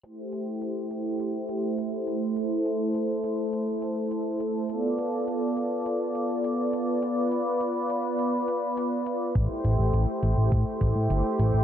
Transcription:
<<
  \new Staff \with { instrumentName = "Analog synth pad" } { \time 4/4 \key a \minor \tempo 4 = 103 << { <a e' c''>1~ | <a e' c''>1 | <b f' d''>1~ | <b f' d''>1 |
<a e' c''>1 | } \\ { g'1 | a'1~ | a'1 | b'1 |
g'1 | } >> }
  \new Staff \with { instrumentName = "Analog synth bass" } { \clef bass \time 4/4 \key a \minor r1 | r1 | r1 | r1 |
a,,16 r16 a,,16 a,,16 a,,16 r16 a,,16 a,,16 a,,16 r16 a,,16 a,16 g,,16 r16 a,,16 a,,16 | }
  \new DrumStaff \with { instrumentName = "Drums" } \drummode { \time 4/4 hh8 hh8 hh8 hh8 hh8 hh8 hh8 hh8 | hh8 hh8 hh8 hh8 hh8 hh8 hh8 hh8 | hh8 hh8 hh8 hh8 hh8 hh8 hh8 hh8 | hh8 hh8 hh8 hh8 hh8 hh8 hh8 hh8 |
<hh bd>8 hh8 hh8 hh8 <hh bd>8 <hh bd>8 hh8 hh8 | }
>>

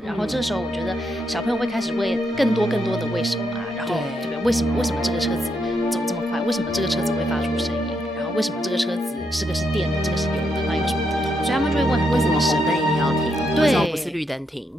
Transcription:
<<
  \new Staff \with { instrumentName = "Violin section" } { \time 4/4 \key ees \major \tempo 4 = 52 ees''1~ | ees''4 d''2. | ees''4 g''4 bes''4. aes''8 | }
  \new Staff \with { instrumentName = "Violin section" } { \time 4/4 \key ees \major g16 bes16 ees'16 g'16 ees'16 bes16 g16 bes16 ees'16 g'16 ees'16 bes16 g16 bes16 ees'16 g'16 | bes16 d'16 f'16 aes'16 f'16 d'16 bes16 d'16 f'16 aes'16 f'16 d'16 bes16 d'16 f'16 aes'16 | r8 <g' bes'>4 <g' bes'>4 <g' bes'>4 <g' bes'>8 | }
  \new Staff \with { instrumentName = "Viola section" } { \time 4/4 \key ees \major bes1 | bes1 | r8 <g ees'>4 <g ees'>4 <g ees'>4 <g ees'>8 | }
  \new Staff \with { instrumentName = "Cello section" } { \clef bass \time 4/4 \key ees \major ees,4 r4 bes,4 r4 | ees,4 r4 ees,4 r4 | ees,4 ees,4 ees,4 ees,4 | }
  \new Staff \with { instrumentName = "Double bass section" } { \clef bass \time 4/4 \key ees \major r1 | r1 | ees,4 ees,4 ees,4 ees,4 | }
>>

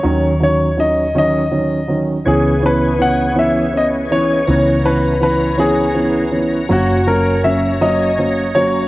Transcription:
<<
  \new Staff \with { instrumentName = "Grand piano" } { \time 6/8 \key cis \dorian \tempo 4. = 54 cis''8 cis''8 dis''8 dis''4 r8 | gis'8 b'8 fis''8 e''8 dis''8 cis''8~ | cis''8 b'8 b'8 gis'4 r8 | fis'8 ais'8 e''8 dis''4 cis''8 | }
  \new Staff \with { instrumentName = "Tonewheel organ" } { \time 6/8 \key cis \dorian << { r2. | gis'2. | ais''2.~ | ais''2. | } \\ { r2. | cis''2.~ | cis''2.~ | cis''2. | } >> }
  \new Staff \with { instrumentName = "Tonewheel organ" } { \clef bass \time 6/8 \key cis \dorian r2. | <e b>2.~ | <e b>2. | <fis cis'>2. | }
  \new Staff \with { instrumentName = "Upright piano" } { \time 6/8 \key cis \dorian <dis fis cis'>8 <dis fis cis'>8 <dis fis cis'>8 <dis fis cis'>8 <dis fis cis'>8 <dis fis cis'>8 | <e b cis'>8 <e b cis'>8 <e b cis'>8 <e b cis'>8 <b cis'>8 <e b cis'>8 | <e b cis'>8 <e b cis'>8 <e b cis'>8 <e b cis'>8 <e b cis'>8 <e b cis'>8 | <fis ais cis'>8 <fis ais cis'>8 <fis ais cis'>8 <fis ais cis'>8 <fis ais cis'>8 <fis ais cis'>8 | }
  \new Staff \with { instrumentName = "Fretless electric bass" } { \clef bass \time 6/8 \key cis \dorian dis,2. | cis,2. | cis,2. | fis,,2. | }
>>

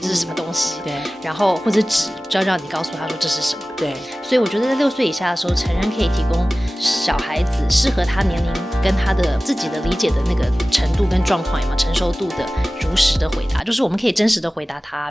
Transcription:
<<
  \new Staff \with { instrumentName = "Tine electric piano" } { \time 4/4 \key ees \lydian \tempo 4 = 176 <c' d' f' a'>8. <c' d' f' a'>8. <c' d' f' a'>2~ <c' d' f' a'>8 | <c' d' f' a'>8. <c' d' f' a'>8. <c' d' f' a'>2~ <c' d' f' a'>8 | <c' d' f' a'>8. <c' d' f' a'>8. <c' d' f' a'>2~ <c' d' f' a'>8 | <c' d' f' a'>8. <c' d' f' a'>8. <c' d' f' a'>2~ <c' d' f' a'>8 |
<bes d' f' g'>8. <bes d' f' g'>8. <bes d' f' g'>2~ <bes d' f' g'>8 | <bes d' f' g'>8. <bes d' f' g'>8. <bes d' f' g'>2~ <bes d' f' g'>8 | <bes d' f' g'>8. <bes d' f' g'>8. <bes d' f' g'>2~ <bes d' f' g'>8 | <bes d' f' g'>8. <bes d' f' g'>8. <bes d' f' g'>2 <c' d' f' a'>8 |
<c' d' f' a'>8. <c' d' f' a'>8. <c' d' f' a'>2~ <c' d' f' a'>8 | <c' d' f' a'>8. <c' d' f' a'>8. <c' d' f' a'>2~ <c' d' f' a'>8 | }
  \new Staff \with { instrumentName = "Sub bass" } { \clef bass \time 4/4 \key ees \lydian r1 | r1 | r1 | r1 |
r8. ees,,16 r8 bes,,2 r8 | r8. ees,,16 r8 bes,,2 g,,8~ | g,,8. ees,,16 r8 bes,,2 r8 | r8. ees,,16 r8 bes,,4 bes,,8 bes,,16 r16 bes,,8~ |
bes,,8. bes,,16 r8 f,,2 r8 | r8. bes,,16 r8 f,,2 d,8 | }
  \new DrumStaff \with { instrumentName = "Drums" } \drummode { \time 4/4 hh16 sn16 <hh sn>16 ss16 <hh hho sn>8 hh16 sn16 hh16 ss16 hh16 ss16 <hh sn>16 sn16 hh16 hh16 | hh16 sn16 hh16 ss16 <hh sn>16 hh16 hh16 sn16 hh8 hh16 ss16 <hh sn>16 sn16 hh16 hh16 | hh16 sn16 <hh sn>16 ss16 <hh hho sn>8 hh16 sn16 hh16 ss16 hh16 ss16 <hh sn>16 sn16 hh16 hh16 | hh16 sn16 hh16 ss16 <hh sn>16 <hh ss>16 <hh hho sn>16 <hho sn>16 r4 r4 |
<hh bd>16 <ss sn>16 <hh bd sn>8 <hh hho sn>8 <hh hho>16 sn16 hh8 hh8 <hh sn>16 sn16 <hh hho ss>16 hh16 | hh16 <ss sn>16 hh8 <hh sn>16 hh16 <hh hho bd>16 sn16 hh8 <hh bd>8 <hh sn>16 sn16 <hh hho>16 hh16 | <hh bd>16 <ss sn>16 <hh bd sn>8 <hh hho sn>8 <hh hho>16 sn16 hh8 hh8 <hh sn>16 sn16 <hh hho ss>16 hh16 | hh16 <ss sn>16 hh8 <hh sn>16 ss16 <hh hho bd>16 sn16 hh8 <hh bd>16 sn16 <hh sn>16 hh16 <hho sn>16 <hh sn>16 |
<hh bd>16 <ss sn>16 <hh bd sn>8 <hh hho sn>8 <hh hho>16 sn16 hh8 hh8 <hh sn>16 sn16 <hh hho ss>16 hh16 | hh16 <ss sn>16 hh8 <hh sn>16 hh16 <hh hho bd>16 sn16 hh8 <hh bd>8 <hh sn>16 sn16 <hh hho>8 | }
>>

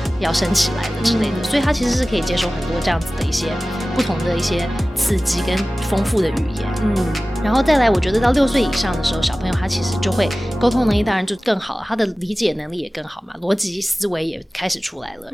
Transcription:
<<
  \new Staff \with { instrumentName = "Supersaw synth" } { \time 4/4 \key aes \mixolydian \tempo 4 = 152 <bes ges' aes'>16 r16 <bes ges' aes' c'' aes''>16 <bes ges' aes' c'' f''>16 <bes ges' aes' c'' f''>8 <bes ges' aes' c'' ges''>16 <bes ges' aes' c'' ges''>16 <bes ges' aes' c'' f''>8 <bes ges' aes' c'' f''>16 <bes ges' aes' c'' f''>16 <bes ges' aes' c'' ees''>8 <bes ges' aes' c'' ges''>16 <bes ges' aes' c'' aes''>16 | <bes ees' f''>16 r16 <bes ees' ges' des'' aes''>16 r16 <bes ees' ges' des'' f''>8 <bes ees' ges' des'' ges''>16 <bes ees' ges' des'' ges''>16 <bes ees' ges' des'' f''>8 <bes ees' ges' des'' f''>16 <bes ees' ges' des'' f''>16 <bes ees' ges' des'' ees''>8 <bes ees' ges' des'' ges''>16 <bes ees' ges' des'' aes''>16 | r8 <bes ges' aes' c'' aes''>16 <bes ges' aes' c'' f''>16 <bes ges' aes' c'' f''>8 <bes ges' aes' c'' ges''>16 <bes ges' aes' c'' ges''>16 <bes ges' aes' c'' f''>8 <bes ges' aes' c'' f''>16 <bes ges' aes' c'' f''>16 <bes ges' aes' c'' ees''>8 <bes ges' aes' c'' ges''>16 <bes ges' aes' c'' aes''>16 | <bes des' f''>16 r16 <bes des' aes' c'' bes''>16 <bes des' aes' c'' f''>16 <bes des' aes' c'' f''>8 <bes des' aes' c'' aes''>16 <bes des' aes' c'' aes''>16 <bes des' aes' c'' f''>8 <bes des' aes' c'' f''>16 <bes des' aes' c'' f''>16 <bes des' aes' c'' ees''>8 <bes des' aes' c'' aes''>16 <bes des' aes' c'' bes''>16 |
<bes ges' aes' c'' f''>16 r16 <bes ges' aes' c'' aes''>16 <bes ges' aes' c'' f''>16 <bes ges' aes' c'' f''>8 <bes ges' aes' c'' ges''>16 <bes ges' aes' c'' ges''>16 <bes ges' aes' c'' f''>8 <bes ges' aes' c'' f''>16 <bes ges' aes' c'' f''>16 <bes ges' aes' c'' ees''>8 <bes ges' aes' c'' ges''>16 <bes ges' aes' c'' aes''>16 | ges'16 r16 <bes ees' ges' des'' aes''>16 <bes des'' f''>16 <bes ees' ges' des'' f''>8 <bes ees' ges' des'' ges''>16 <bes ees' ges' des'' ges''>16 <bes ees' ges' des'' f''>8 <bes ees' ges' des'' f''>16 <bes ees' ges' des'' f''>16 <bes ees' ges' des'' ees''>8 <bes ees' ges' des'' ges''>16 <bes ees' ges' des'' aes''>16 | ges'16 r16 <bes ges' aes' c'' aes''>16 <bes ges' aes' c'' f''>16 <bes ges' aes' c'' f''>8 <bes ges' aes' c'' ges''>16 <bes ges' aes' c'' ges''>16 <bes ges' aes' c'' f''>8 <bes ges' aes' c'' f''>16 <bes ges' aes' c'' f''>16 <bes ges' aes' c'' ees''>8 <bes des' aes' c''>8 | r1 | }
  \new Staff \with { instrumentName = "Tine electric piano" } { \time 4/4 \key aes \mixolydian <ges bes c' f'>4. <ges bes c' ges'>2~ <ges bes c' ges'>8 | <ges bes des' f'>4. <ges bes des' ges'>2~ <ges bes des' ges'>8 | <aes bes c' f'>4. <aes bes c' ges'>2~ <aes bes c' ges'>8 | <aes c' des' f'>4. <aes c' des' aes'>2~ <aes c' des' aes'>8 |
<ges bes c' f'>4. <ges bes c' ges'>2~ <ges bes c' ges'>8 | <ges bes des' f'>4. <ges bes des' ges'>2~ <ges bes des' ges'>8 | <aes bes c' f'>4. <aes bes c' ges'>2 <aes c' des' f'>8 | r1 | }
  \new Staff \with { instrumentName = "Analog synth bass" } { \clef bass \time 4/4 \key aes \mixolydian aes,,1 | ees,,1 | ges,,1 | bes,,1 |
aes,,1 | ees,,1 | ges,,2.~ ges,,8 bes,,8 | r1 | }
  \new DrumStaff \with { instrumentName = "Drums" } \drummode { \time 4/4 <hh bd>8 hh8 hh8 hh8 <hc hh>8 hh8 hh8 hh8 | <hh bd>8 hh16 bd16 hh8 hh8 <hc hh>8 hh8 hh16 bd16 hh8 | <hh bd>8 hh8 hh8 hh8 <hc hh>8 hh8 hh8 hh8 | <hh bd>8 hh16 bd16 hh8 hho8 <hc hh>8 hh8 hh16 bd16 hh8 |
<hh bd>8 hh8 hh8 hho8 <hc hh>8 hh8 hh8 hh8 | <hh bd>8 hh16 bd16 hh8 hho8 <hc hh>8 hh8 hh16 bd16 hh8 | <hh bd>8 hh8 hh8 hho8 <hc hh>8 hh8 hh8 bd8 | r4 r4 r4 r4 | }
>>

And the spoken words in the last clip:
要升起来了之类的，所以他其实是可以接受很多这样子的一些不同的一些刺激跟丰富的语言。嗯，然后再来，我觉得到六岁以上的时候，小朋友他其实就会沟通能力当然就更好了，他的理解能力也更好嘛，逻辑思维也开始出来了。